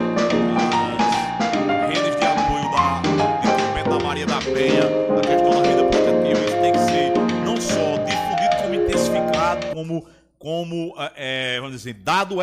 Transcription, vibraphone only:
4.45 C4 G4 G#4 C5
4.71 D#4 G#4 C5 D#5
5.26 F4 G#4 C5 F5
5.67 C4 G4 G#4 C5
5.93 D#4 G#4 C5 D#5
6.51 F4 G#4 C5 F5
7.65 D5
7.73 D#5
8.05 G5
8.14 G#5
8.25 G5
8.32 F5
8.45 D#5
8.54 D5
8.66 F4
8.74 G#4
8.85 C5
8.96 D5
9.07 D#5
9.15 G5
9.26 D#5
9.38 D5

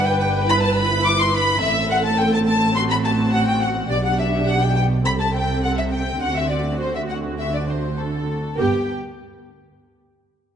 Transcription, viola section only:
Already playing: D4 B4
0.49 E4
1.62 C4 A4
2.75 F#4
3.90 D4 G4
5.05 C4 A4
6.21 F#4
8.58 B3 G4

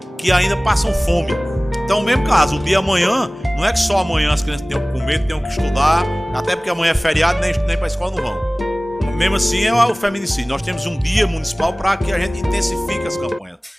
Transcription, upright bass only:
0.28 C2
2.15 D2
2.85 E2
3.71 D2
4.72 C2
5.16 F1
5.59 G1
6.28 A1
7.14 G1
9.01 G1
9.71 A#1
10.57 A1
11.58 G1
12.01 D2
12.44 D#2
13.14 F2

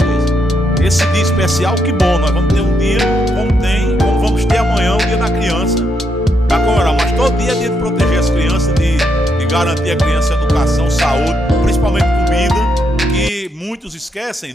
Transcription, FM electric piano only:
0.00 A#2 F3 C4 D4 G#4
0.08 A4
2.49 A#2 F3 C4 D4 G4
2.99 G#2 G#3 A#3 F#4 A#4
3.07 B3
3.99 A#2 A#3 D4 F4 A4
6.49 A#2 A#3 D4 F4 G#4
6.58 A4
7.99 A#2 A#3 C#4 A4 C5
8.06 D4
10.49 A#2 A#3 D4 A4 D5
11.49 A#2 A#3 D#4 F4 C5

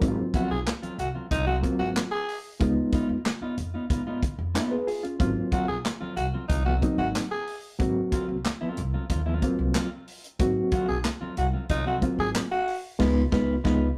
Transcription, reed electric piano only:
0.00 F#3 A#3 C4 D#4
0.08 F4
1.63 F#3 A#3 C4 F4
2.60 G#3 B3 D#4 F4
4.71 G#4 B4
4.87 F4 G#4
5.03 C#4 F4
5.19 F#3 A#3 C4 F4
6.82 F#3 A#3 C4 D#4
7.79 F#3 A#3 C4 F#4
9.42 F#3 A#3 C4 F4
10.39 F#3 A#3 C4 F#4
12.01 F#3 A#3 C4 F4
12.99 G#3 B3 D#4 F4
13.32 G#3 B3 D#4 F4
13.64 G#3 B3 D#4 F4

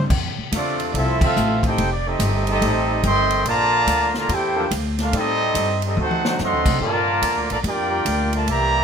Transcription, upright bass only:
0.10 F2
0.38 muted upright bass stroke
0.52 E2
0.94 C2
1.36 A1
1.78 F1
2.19 G1
2.61 A1
3.03 G1
3.45 A#1
3.87 D2
4.29 E2
4.71 D2
5.13 A2
5.55 G2
5.97 D2
6.39 F#2
6.53 D2
6.67 C2
6.80 G2
7.22 E2
7.37 D2
7.51 A#1
7.63 F2
8.05 D2
8.47 C2

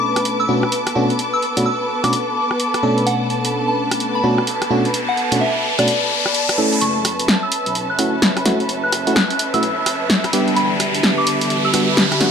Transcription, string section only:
Already playing: B3 E4 A4 A5 D6
6.82 C#4
7.19 E5
10.57 D3
10.75 G4

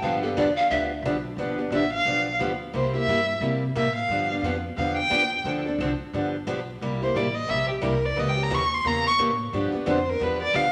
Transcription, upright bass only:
0.02 G2
0.37 E2
0.70 D2
1.02 B1
1.36 G1
1.70 A1
2.05 B1
2.40 D2
2.74 C2
3.07 G2
3.41 C3
3.75 A2
4.08 G2
4.42 F2
4.77 E2
5.10 D#2
5.44 D2
5.78 C2
6.00 muted upright bass stroke
6.13 G1
6.47 B1
6.81 C2
7.14 A1
7.49 A#1
7.83 C2
8.17 C#2
8.51 D#2
8.84 E2
9.19 A2
9.53 G2
9.74 muted upright bass stroke
9.87 F2
10.20 E2
10.53 D2

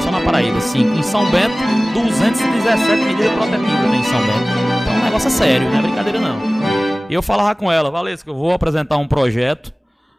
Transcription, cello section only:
0.11 E3
0.33 F#3
0.54 G3
0.75 A3
1.06 G3
1.16 B3
1.27 A3
1.37 B3
1.58 C4
1.68 A3
1.89 B3
1.99 A3
2.19 B3
2.40 C4
2.60 A3
2.81 E4
3.01 C4
3.21 E3
3.42 F#3
3.63 G3
3.83 A3
4.03 B3
4.34 F#3
4.45 G3
4.55 F#3
4.66 G3
4.86 A3
4.97 F#3
5.18 G3
5.30 F#3
5.50 G3
5.72 A3
5.93 F#3
6.15 C4
6.39 A3
6.60 G3

